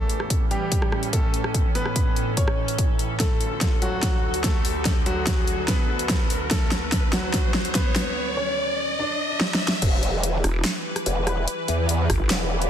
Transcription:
Already playing: ambient pad A2 E3 C#4 A4, grand piano A3 A4, riser
0.10 closed hi-hat
0.20 cross-stick
0.30 kick, closed hi-hat
0.51 grand piano G3 G4, closed hi-hat
0.72 kick, closed hi-hat
0.82 cross-stick
0.92 cross-stick
1.03 closed hi-hat
1.13 grand piano A3 A4, kick, closed hi-hat
1.34 closed hi-hat
1.44 cross-stick
1.54 kick, closed hi-hat
1.75 grand piano B3 B4, closed hi-hat
1.86 cross-stick
1.96 kick, closed hi-hat
2.16 closed hi-hat
2.37 grand piano C#4 C#5, kick, closed hi-hat
2.48 cross-stick
2.68 closed hi-hat
2.79 kick, closed hi-hat
2.99 closed hi-hat
3.20 ambient pad D2 D3 F#4, grand piano A3 A4, kick, snare, closed hi-hat
3.41 closed hi-hat
3.61 kick, snare, closed hi-hat
3.82 grand piano F#3 F#4, closed hi-hat
4.03 kick, snare, closed hi-hat
4.34 closed hi-hat
4.44 grand piano A3 A4, kick, snare, closed hi-hat
4.65 open hi-hat
4.85 kick, snare, closed hi-hat
5.06 grand piano F#3 F#4, closed hi-hat
5.27 kick, snare, closed hi-hat
5.47 closed hi-hat
5.68 grand piano B3 B4, kick, snare, closed hi-hat
5.99 closed hi-hat
6.10 kick, snare, closed hi-hat
6.30 open hi-hat
6.51 grand piano A3 A4, kick, snare, closed hi-hat
6.72 snare, closed hi-hat
6.92 kick, snare, closed hi-hat
7.13 grand piano F#3 F#4, snare, closed hi-hat
7.34 kick, snare, closed hi-hat
7.54 snare
7.65 closed hi-hat
7.75 grand piano B3 B4, kick, snare, closed hi-hat
7.96 snare, open hi-hat
8.37 grand piano C#4 C#5
8.99 grand piano D4 D5
9.41 snare
9.55 snare
9.68 snare
9.82 wobble bass E1, ambient pad E3 E4 G4 B4, kick, closed hi-hat, crash
10.03 closed hi-hat
10.23 closed hi-hat
10.44 wobble bass E1, cross-stick, open hi-hat
10.65 snare, clap, closed hi-hat
10.96 cross-stick, closed hi-hat
11.06 wobble bass E1, closed hi-hat
11.27 brass ensemble G3 E4 B4, cross-stick, closed hi-hat
11.48 closed hi-hat
11.68 wobble bass E2, closed hi-hat
11.89 closed hi-hat
12.10 wobble bass G1, kick, cross-stick, open hi-hat
12.30 wobble bass E1, snare, clap, closed hi-hat
12.62 closed hi-hat

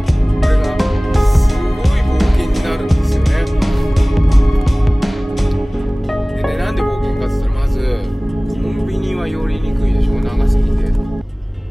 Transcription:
0.06 fingered electric bass G#1, tonewheel organ F#3 C4 D#4 G#4, string section G#4 D#5 F#5 C6, kick, closed hi-hat, sleigh bells
0.42 upright piano D#5, kick, closed hi-hat, sleigh bells
0.64 closed hi-hat
0.79 upright piano C5, snare, closed hi-hat, sleigh bells
1.14 upright piano G#4, kick, closed hi-hat, sleigh bells
1.31 fingered electric bass C2, tonewheel organ F#3 C4 D#4 G#4, kick
1.49 closed hi-hat, sleigh bells
1.70 muted fingered electric bass stroke
1.84 fingered electric bass C2, kick, closed hi-hat, sleigh bells
2.03 tonewheel organ F#3 C4 D#4 G#4
2.19 tonewheel organ F#3 C4 D#4 G#4, snare, closed hi-hat, sleigh bells
2.53 tonewheel organ F#3 C4 D#4 G#4, closed hi-hat, sleigh bells
2.88 fingered electric bass C#2, tonewheel organ E3 C#4 D#4 G#4, string section C#5 C#6, kick, closed hi-hat, sleigh bells
3.12 closed hi-hat
3.25 tonewheel organ E3 C#4 D#4 G#4, kick, closed hi-hat, sleigh bells
3.47 closed hi-hat
3.61 snare, closed hi-hat, sleigh bells
3.96 tonewheel organ E3 C#4 D#4 G#4, kick, closed hi-hat, sleigh bells
4.17 fingered electric bass D#2, kick
4.32 fingered electric bass G#1, tonewheel organ F#3 C#4 D#4, string section F#5, closed hi-hat, sleigh bells
4.36 tonewheel organ G#4
4.53 muted fingered electric bass stroke
4.64 fingered electric bass G#1, tonewheel organ F#3 C#4 D#4 G#4, kick, closed hi-hat, sleigh bells
4.87 kick
5.02 snare, closed hi-hat, sleigh bells
5.37 fingered electric bass F#1, closed hi-hat, sleigh bells
5.72 tonewheel organ F#3 A#3 C#4 G#4
6.09 upright piano D#5
6.44 upright piano C#5
6.79 upright piano G#4
6.99 tonewheel organ F#3 A#3 C#4 G#4
7.68 tonewheel organ F#3 A#3 C#4 G#4
7.84 tonewheel organ F#3 A#3 C#4 G#4
8.19 tonewheel organ E3 A3 C#4 G#4
8.55 tonewheel organ E3 A3 C#4 G#4
8.90 tonewheel organ E3 A3 C#4 G#4
9.60 tonewheel organ E3 A3 C#4 G#4
10.31 tonewheel organ E3 A3 C#4 G#4

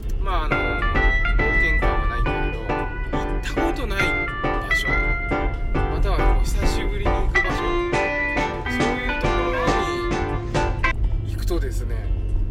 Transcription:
0.51 upright bass G1, hollow-body jazz guitar D3 F3 B3 D4 G4, pedal steel guitar F5
0.82 pedal steel guitar D5
0.94 hollow-body jazz guitar D3 F3 B3 D4 G4, pedal steel guitar E5
1.25 pedal steel guitar F5
1.39 upright bass D2, hollow-body jazz guitar D3 F3 B3 D4 G4, pedal steel guitar E5
1.82 hollow-body jazz guitar D3 F3 B3 D4 G4, pedal steel guitar D5
2.26 upright bass G1, hollow-body jazz guitar D3 F3 B3 D4 G4, pedal steel guitar B4
2.69 hollow-body jazz guitar D3 F3 B3 D4 G4
3.13 upright bass D2, hollow-body jazz guitar D3 F3 B3 D4 G4
3.57 hollow-body jazz guitar D3 F3 B3 D4 G4
4.00 upright bass G1, hollow-body jazz guitar D3 F3 B3 D4 G4, pedal steel guitar F5
4.28 pedal steel guitar D5
4.44 hollow-body jazz guitar D3 F3 B3 D4 G4
4.71 pedal steel guitar E5
4.85 upright bass D2, hollow-body jazz guitar D3 F3 B3 D4 G4, pedal steel guitar F5
5.31 hollow-body jazz guitar D3 F3 B3 D4 G4
5.75 upright bass G1, hollow-body jazz guitar D3 F3 B3 D4 G4
6.18 hollow-body jazz guitar D3 F3 B3 D4 G4
6.62 upright bass D2, hollow-body jazz guitar D3 F3 B3 D4 G4
7.05 hollow-body jazz guitar D3 F3 B3 D4 G4
7.35 pedal steel guitar G4 E5, fiddle G4
7.44 fiddle E4, pedal steel guitar C#5
7.49 upright bass G1, hollow-body jazz guitar D3 F3 B3 D4 G4, fiddle F4, pedal steel guitar F4 D5, brush sweep, kick, snare
7.92 hollow-body jazz guitar D3 F3 B3 D4 G4, fiddle D4, pedal steel guitar D4 B4, kick, snare, hi-hat pedal
8.36 upright bass D2, hollow-body jazz guitar D3 F3 B3 D4 G4, fiddle D4, pedal steel guitar D4 A4, brush sweep, kick, snare
8.65 fiddle B3, pedal steel guitar B3 G4
8.80 hollow-body jazz guitar D3 F3 B3 D4 G4, kick, snare, hi-hat pedal
9.09 fiddle D4, pedal steel guitar D4 B4
9.23 upright bass G1, hollow-body jazz guitar D3 F3 B3 D4 G4, fiddle F4, pedal steel guitar F4 D5, brush sweep, kick, snare
9.52 fiddle F4, pedal steel guitar F4 D5
9.67 hollow-body jazz guitar D3 F3 B3 D4 G4, kick, snare, hi-hat pedal
10.11 upright bass D2, hollow-body jazz guitar D3 F3 B3 D4 G4, brush sweep, kick, snare
10.54 hollow-body jazz guitar D3 F3 B3 D4 G4, kick, snare, hi-hat pedal
10.84 fiddle E4, pedal steel guitar E4 C5

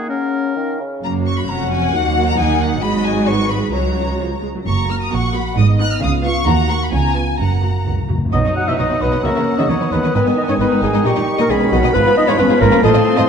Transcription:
Already playing: bassoon D#3, clarinet A#3
0.08 bassoon C#3, french horn section C#4, clarinet C#4, oboe A#4, flute F#5
0.56 bassoon D#3, clarinet C#4, flute F5
0.80 bassoon C#3
1.02 double bass section F#1, cello section F#2, french horn section F#3 C#4, viola section A#3 F#4, violin section A#5
1.26 violin section C#6
1.38 violin section B5
1.48 double bass section F1, cello section F2, french horn section F#3 C#4, viola section C#4, violin section F#5 A#5
1.72 violin section G#5
1.93 double bass section D#2, cello section D#2, french horn section F#3 D#4, viola section A#3 F#4, violin section F#5
2.28 violin section A#5
2.38 double bass section D#2, cello section D#3, viola section A#3 D#4, violin section G#5
2.61 violin section F#5
2.82 double bass section G#1, cello section G#2, french horn section F#3 D#4, viola section G#3 F#4, violin section D#5 B5
3.05 violin section G#5
3.28 violin section B4 C#6
3.50 violin section B5
3.73 double bass section C#2, cello section C#2, french horn section F#3 F#4, viola section F#3 F#4, violin section C#5 A#5
4.19 viola section F3, french horn section G#3 F4
4.43 viola section G#3
4.55 viola section F#3
4.66 double bass section F#1, cello section F#2, french horn section A#3 F#4, violin section A#5 C#6
4.89 viola section A#3 F#4, violin section F6
5.01 violin section D#6
5.12 double bass section A#1, cello section A#2, violin section F#5 C#6
5.35 viola section A#3 F#4, violin section B5
5.57 double bass section G#1, cello section G#2, french horn section B3 D#4, violin section D#5 D#6
5.79 viola section B3 D#4, violin section F#6
5.92 violin section F6
6.02 double bass section C#2, cello section C#3, french horn section F4, violin section F5 D#6
6.25 viola section B3 F4, violin section C#6
6.46 double bass section D#2, cello section D#3, french horn section A#3 F#4, violin section F#5 A#5
6.70 viola section A#3 F#4, violin section C#6
6.83 violin section B5
6.92 double bass section C#2, cello section C#3, french horn section B3 F4, violin section G#5 A#5
7.16 viola section B3 F4, violin section G#5
7.39 double bass section F#1, cello section F#2, timpani F#2, french horn section A#3 F#4, violin section F#5 A#5
7.47 timpani F#2
7.55 timpani F#2
7.62 timpani F#2, viola section A#3 F#4
7.70 timpani F#2
7.78 timpani F#2
7.86 double bass section C#2, cello section C#2, timpani F#2
7.94 timpani F#2
8.02 timpani F#2
8.10 timpani F#2, viola section A#3 F#4
8.18 timpani F#2
8.25 timpani F#2
8.33 double bass section B1, cello section B2, bassoon F#3, french horn section D#4, viola section D#4, violin section F#4 D#5 F#5, clarinet D#5, flute D#6, oboe D#6
8.45 cello section B2, violin section F#4 D#5
8.56 french horn section F#4, clarinet F#5, flute F#6
8.66 cello section B2, french horn section E4, violin section F#4 D#5, clarinet E5, flute E6
8.78 double bass section B1, cello section B2, french horn section D#4, violin section F#4 D#5, clarinet D#5, flute D#6
8.90 cello section B2, violin section F#4 B4
9.01 double bass section B1, cello section B2, french horn section B3, violin section F#4 D#5, clarinet B4, flute B5
9.12 cello section B2, violin section F#4 D#5
9.24 double bass section C#2, cello section C#3, french horn section A#3, viola section C#4, violin section F#4 E5, clarinet A#4, flute A#5, oboe E6
9.35 cello section C#3, violin section F#4 E5
9.58 cello section C#3, french horn section D#4, violin section F#4 E5, clarinet D#5, flute D#6
9.69 double bass section D#2, cello section D#3, viola section B3, french horn section C#4, violin section D#4 D#5, clarinet C#5, flute C#6, oboe D#6
9.80 cello section D#3, violin section D#4 B4
9.91 double bass section D#2, cello section D#3, french horn section B3, violin section D#4 D#5, clarinet B4, flute B5
10.03 cello section D#3, violin section D#4 D#5
10.14 double bass section G#1, cello section G#2, bassoon D#3, french horn section B3, viola section B3, violin section D#4 D#5 G#5, clarinet B4, flute B5
10.26 cello section G#2, violin section D#4 D#5
10.37 french horn section D#4, clarinet D#5, flute D#6
10.48 cello section G#2, french horn section C#4, violin section D#4 D#5, clarinet C#5, flute C#6
10.59 double bass section G#1, cello section G#2, french horn section B3, violin section D#4 D#5, viola section D#4, clarinet B4, flute B5
10.72 cello section G#2, violin section D#4 B4
10.82 double bass section G#1, cello section G#2, french horn section G#3, violin section D#4 D#5, clarinet G#4, flute G#5
10.93 cello section G#2, violin section D#4 D#5
11.04 double bass section A#1, cello section A#2, french horn section G3, violin section D#4 D#5 C#6, clarinet G4, flute G5, oboe C#6
11.16 cello section A#2, violin section D#4 D#5
11.38 cello section A#2, french horn section A#3, violin section D#4 D#5, clarinet A#4, flute A#5
11.49 double bass section B1, cello section B2, french horn section G#3, viola section C#4, violin section D#4 D#5 B5, clarinet G#4, flute G#5, oboe B5
11.60 cello section B2, violin section D#4 B4
11.72 double bass section B1, cello section B2, french horn section F#3, violin section D#4 D#5, clarinet F#4, flute F#5
11.83 cello section B2, violin section D#4 D#5
11.94 double bass section G#1, cello section G#2, bassoon F3, viola section B3, french horn section B3, violin section F4 B4, clarinet B4, flute B5
12.06 cello section G#2, violin section F4 B4
12.17 french horn section D#4, clarinet D#5, flute D#6
12.28 cello section G#2, french horn section C#4, violin section F4 B4, clarinet C#5, flute C#6
12.38 double bass section G#1, cello section G#2, french horn section B3, viola section C#4, violin section F4 B4, clarinet B4, flute B5
12.50 cello section G#2, violin section F4 G#4
12.61 double bass section G#1, cello section G#2, french horn section A#3, violin section F4 B4, clarinet A#4, flute A#5
12.72 cello section G#2, violin section F4 B4
12.83 double bass section A1, cello section A2, french horn section A3, viola section C4, violin section F4 D#5 C6, clarinet A4, flute A5, oboe D#6
12.95 cello section A2, violin section F4 D#5
13.16 cello section A2, french horn section C4, violin section F4 D#5, clarinet C5, flute C6

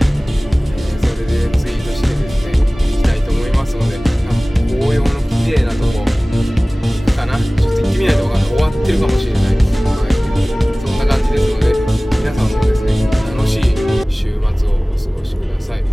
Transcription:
Already playing: string machine A3 D4 F4 D5
0.01 analog synth bass D2, kick, snare, closed hi-hat
0.15 closed hi-hat
0.27 analog synth bass D1, open hi-hat
0.41 closed hi-hat
0.52 analog synth bass D2, kick, closed hi-hat
0.66 closed hi-hat
0.78 analog synth bass D1, open hi-hat
0.90 closed hi-hat
1.03 analog synth bass D2, kick, snare, closed hi-hat
1.16 closed hi-hat
1.28 analog synth bass D1, open hi-hat
1.41 closed hi-hat
1.54 analog synth bass D2, kick, closed hi-hat
1.66 snare, closed hi-hat
1.79 analog synth bass D1, open hi-hat
1.91 closed hi-hat
2.03 analog synth bass D2, kick, snare, closed hi-hat
2.16 closed hi-hat
2.29 analog synth bass D1, open hi-hat
2.41 closed hi-hat
2.54 analog synth bass D2, kick, closed hi-hat
2.67 closed hi-hat
2.79 analog synth bass D1, open hi-hat
2.93 closed hi-hat
3.04 analog synth bass D2, kick, snare, closed hi-hat
3.17 closed hi-hat
3.30 analog synth bass D1, open hi-hat
3.43 closed hi-hat
3.54 analog synth bass A#1, string machine A#3, kick, closed hi-hat
3.68 closed hi-hat
3.80 analog synth bass A#2, open hi-hat
3.93 closed hi-hat
4.05 analog synth bass A#1, kick, snare, closed hi-hat
4.18 closed hi-hat
4.30 analog synth bass A#2, open hi-hat
4.43 closed hi-hat
4.55 analog synth bass A#1, kick, closed hi-hat
4.69 closed hi-hat
4.81 analog synth bass A#2, open hi-hat
4.94 closed hi-hat
5.06 analog synth bass A#1, kick, snare, closed hi-hat
5.19 closed hi-hat
5.31 analog synth bass A#2, open hi-hat
5.45 closed hi-hat
5.56 analog synth bass A#1, string machine E5, kick, closed hi-hat
5.70 snare, closed hi-hat
5.82 analog synth bass A#2, open hi-hat
5.94 closed hi-hat
6.07 analog synth bass A#1, kick, snare, closed hi-hat
6.20 closed hi-hat
6.32 analog synth bass A#2, open hi-hat
6.45 closed hi-hat
6.57 analog synth bass A#1, kick, closed hi-hat
6.70 closed hi-hat
6.83 analog synth bass A#2, open hi-hat
6.96 closed hi-hat
7.08 analog synth bass A#1, kick, snare, closed hi-hat
7.21 closed hi-hat
7.33 analog synth bass A#2, open hi-hat
7.46 closed hi-hat
7.58 analog synth bass G1, string machine A#3 G4 D5, analog polysynth A#4, kick, closed hi-hat
7.71 closed hi-hat
7.83 analog synth bass G2, open hi-hat
7.96 analog polysynth D5, closed hi-hat
8.09 analog synth bass G1, kick, snare, closed hi-hat
8.22 closed hi-hat
8.34 analog synth bass G2, open hi-hat
8.46 analog polysynth A#4, closed hi-hat
8.58 analog synth bass G1, kick, closed hi-hat
8.72 closed hi-hat
8.84 analog synth bass G2, open hi-hat
8.97 analog polysynth G4, closed hi-hat
9.09 analog synth bass G1, kick, snare, closed hi-hat
9.23 closed hi-hat
9.35 analog synth bass G2, open hi-hat
9.47 closed hi-hat
9.60 analog synth bass G1, kick, closed hi-hat
9.73 analog polysynth A4, snare, closed hi-hat
9.85 analog synth bass G2, open hi-hat
9.98 closed hi-hat
10.10 analog synth bass G1, analog polysynth A#4, kick, snare, closed hi-hat
10.23 closed hi-hat
10.35 analog synth bass G2, open hi-hat
10.48 analog polysynth A#4, closed hi-hat
10.61 analog synth bass G1, kick, closed hi-hat
10.73 closed hi-hat
10.86 analog synth bass G2, analog polysynth A4, open hi-hat
10.98 closed hi-hat
11.11 analog synth bass G1, kick, snare, closed hi-hat
11.24 closed hi-hat
11.37 analog synth bass G2, open hi-hat
11.49 closed hi-hat
11.61 analog synth bass A1, string machine A3 C#4 E4 C#5, analog polysynth A4, kick, closed hi-hat
11.74 closed hi-hat
11.87 analog synth bass A2, open hi-hat
11.99 analog polysynth A4, closed hi-hat
12.12 analog synth bass A1, kick, snare, closed hi-hat
12.25 closed hi-hat
12.37 analog synth bass A2, open hi-hat
12.50 analog polysynth A4, closed hi-hat
12.62 analog synth bass A1, kick, closed hi-hat
12.75 closed hi-hat
12.88 analog synth bass A2, open hi-hat
13.00 analog polysynth E4, closed hi-hat
13.12 analog synth bass A1, kick, snare, closed hi-hat
13.26 closed hi-hat
13.38 analog synth bass A2, open hi-hat
13.51 closed hi-hat
13.63 analog synth bass A1, kick, closed hi-hat
13.75 analog polysynth G4, snare, closed hi-hat
13.88 analog synth bass A2, open hi-hat

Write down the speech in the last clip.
えそれでツイートしてですね行きたいと思いますので多分紅葉の綺麗なとこに行くかな。ちょっと行ってみないと分かんない。終わってるかもしれない。感じですので皆様もですね楽しい週末をお過ごしください。